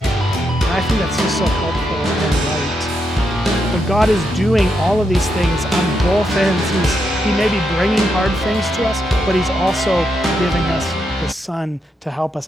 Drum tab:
CC |----------------|x---------------|----------------|x---x---x---x---|
RD |x-x-x-x-x-x-----|----------------|----------------|----------------|
HH |----------------|----o---o---o---|o---o---o-------|----------------|
SD |--------o-----oo|--------o-------|--------o---oooo|--------o-------|
BD |o---o-o---o-o---|o-----o-----o---|o---o-o---o-----|o---------o-----|

CC |x---x---x---x---|
RD |----------------|
HH |----------------|
SD |--------o-------|
BD |o---------o-----|